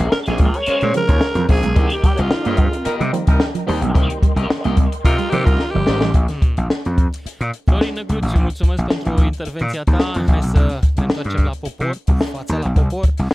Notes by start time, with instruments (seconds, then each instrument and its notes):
Already playing: clav C#3 F3 G#3 C4, tonewheel organ G#4 A#4 A#5
0.00 clean electric guitar C#4 G#4 C5, closed hi-hat
0.12 tenor saxophone A#4, muted clean electric guitar stroke, snare
0.26 slap bass A#1, clean electric guitar A#3 G#4 C5, tenor saxophone G#4, closed hi-hat
0.30 clean electric guitar C#4
0.38 clean electric guitar G#3, tenor saxophone F4, muted clean electric guitar stroke, kick, closed hi-hat
0.54 tenor saxophone C#5, muted clean electric guitar stroke, closed hi-hat
0.66 horn section G#3 C#4 F4 C#5, clean electric guitar C#4 G#4 C5, muted slap bass stroke, muted clean electric guitar stroke, closed hi-hat
0.81 slap bass A#2, clean electric guitar G#3, closed hi-hat
0.94 clav C#3 F3 G#3 C4, clean electric guitar F3, tenor saxophone A#4, muted clean electric guitar stroke, closed hi-hat
1.08 slap bass D#2, horn section G#3 C#4 F4 C#5, kick, closed hi-hat
1.21 muted clean electric guitar stroke, snare
1.35 slap bass F2, clean electric guitar F3, closed hi-hat
1.49 slap bass A#1, clav C#3 F3 G#3 C4, clean electric guitar C#4 G#4 C5, tenor saxophone G#4, muted clean electric guitar stroke, kick, open hi-hat
1.63 slap bass B1, clean electric guitar G#3, muted clean electric guitar stroke, closed hi-hat
1.75 slap bass C2, clav D#3 G3 A#3 C4, clean electric guitar C4 G4 A#4 D#5, tonewheel organ D#5 G5, kick, closed hi-hat
1.89 tenor saxophone G4, muted clean electric guitar stroke, snare, closed hi-hat
2.03 clean electric guitar G3, tenor saxophone G4, muted clean electric guitar stroke, kick, closed hi-hat
2.17 slap bass C2, tenor saxophone F4, clean electric guitar G4 A#4 D#5, closed hi-hat
2.30 muted clean electric guitar stroke, muted slap bass stroke, snare
2.45 slap bass G2, clean electric guitar A#3 G4 A#4 D#5, closed hi-hat
2.57 clean electric guitar G3, muted clean electric guitar stroke, kick, closed hi-hat
2.73 muted clean electric guitar stroke, closed hi-hat
2.85 horn section G3 A#3 D#4 A#4, clean electric guitar G4 A#4 D#5, muted slap bass stroke, muted clean electric guitar stroke, closed hi-hat
3.00 slap bass C3, clean electric guitar G3, closed hi-hat
3.13 clav D#3 G3 A#3 C4, clean electric guitar F3, muted clean electric guitar stroke, closed hi-hat
3.27 slap bass C2, horn section G3 A#3 D#4 A#4, muted clean electric guitar stroke, kick, closed hi-hat
3.40 muted clean electric guitar stroke, snare
3.55 clean electric guitar F3, closed hi-hat
3.67 slap bass D#2, clav D#3 G3 A#3 C4, clean electric guitar G4 A#4 D#5, muted clean electric guitar stroke, open hi-hat
3.81 slap bass B1, clean electric guitar G3, muted clean electric guitar stroke, closed hi-hat
3.95 slap bass C2, clav D3 G3 A#3 C4, clean electric guitar C4 G4 A#4 D#5, tonewheel organ C6, kick, closed hi-hat
4.10 muted clean electric guitar stroke, closed hi-hat
4.23 clean electric guitar G3, muted clean electric guitar stroke, kick, closed hi-hat
4.36 slap bass C2, clean electric guitar G4 A#4 D#5, closed hi-hat
4.50 muted slap bass stroke, muted clean electric guitar stroke, snare
4.64 slap bass C2, clean electric guitar A#3 G4 A#4 D#5, closed hi-hat
4.76 clean electric guitar G3, muted clean electric guitar stroke, kick, closed hi-hat
4.92 muted clean electric guitar stroke, closed hi-hat
5.04 slap bass C3, horn section G3 A#3 D#4 A#4, tenor saxophone F4, clean electric guitar G4 A#4 D#5, muted clean electric guitar stroke, kick, closed hi-hat
5.18 clean electric guitar G3, closed hi-hat
5.31 slap bass C3, clav D#3 G3 A#3 C4, clean electric guitar F3, tenor saxophone G4, muted clean electric guitar stroke, closed hi-hat
5.45 slap bass C2, horn section G3 A#3 D#4 A#4, tenor saxophone F4, muted clean electric guitar stroke, kick, closed hi-hat
5.59 muted clean electric guitar stroke, snare
5.71 slap bass G1, clean electric guitar F3, tenor saxophone G4
5.87 slap bass G#1, clav D#3 G3 A#3 C4, clean electric guitar G4 A#4 D#5, muted clean electric guitar stroke, snare
6.01 slap bass A1, clean electric guitar G3, muted clean electric guitar stroke, snare
6.14 slap bass A#1, kick, closed hi-hat
6.28 snare, closed hi-hat
6.42 kick, closed hi-hat
6.57 slap bass A#1, closed hi-hat
6.70 muted slap bass stroke, snare
6.85 slap bass F2, closed hi-hat
6.98 kick, closed hi-hat
7.14 closed hi-hat
7.26 muted slap bass stroke, closed hi-hat
7.41 slap bass A#2, closed hi-hat
7.54 closed hi-hat
7.68 slap bass A#1, kick, closed hi-hat
7.81 snare
7.96 closed hi-hat
8.09 slap bass C#2, closed hi-hat
8.22 slap bass A1, closed hi-hat
8.36 slap bass A#1, kick, closed hi-hat
8.50 closed hi-hat
8.63 kick, closed hi-hat
8.77 slap bass A#1, closed hi-hat
8.90 snare
9.05 slap bass A#1, closed hi-hat
9.17 kick, closed hi-hat
9.33 closed hi-hat
9.45 muted slap bass stroke, closed hi-hat
9.59 slap bass A#2, closed hi-hat
9.73 closed hi-hat
9.87 slap bass D#2, kick, closed hi-hat
10.00 snare
10.14 slap bass F2, closed hi-hat
10.28 slap bass A#1, kick, closed hi-hat
10.42 slap bass B1, closed hi-hat
10.56 slap bass C2, kick, closed hi-hat
10.69 snare, closed hi-hat
10.83 kick, closed hi-hat
10.97 slap bass C2, closed hi-hat
11.10 muted slap bass stroke, snare
11.24 slap bass G2, closed hi-hat
11.38 kick, closed hi-hat
11.53 closed hi-hat
11.65 muted slap bass stroke, closed hi-hat
11.80 slap bass C3, closed hi-hat
11.93 closed hi-hat
12.07 slap bass C2, kick, closed hi-hat
12.21 snare
12.35 closed hi-hat
12.48 slap bass D#2, closed hi-hat
12.62 slap bass B1, closed hi-hat
12.76 slap bass C2, kick, closed hi-hat
12.90 closed hi-hat
13.03 kick, closed hi-hat
13.18 slap bass C2, closed hi-hat